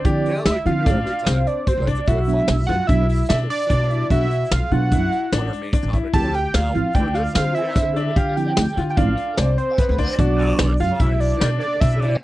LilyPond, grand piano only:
\new Staff \with { instrumentName = "Grand piano" } { \time 5/4 \key d \dorian \tempo 4 = 148 g'4 r8 f'8 d'4 c'4 c'8 d'8 | fis'4 r8 f'8 e'4 d'4 d'8 e'8 | fis'4 r8 f'8 e'4 d'4 d'8 e'8 | g'4 r8 f'8 d'4 c'4 c'8 d'8 |
g'4 r8 f'8 d'4 c'4 c'8 d'8 | fis'4 r8 f'8 e'4 d'4 d'8 e'8 | }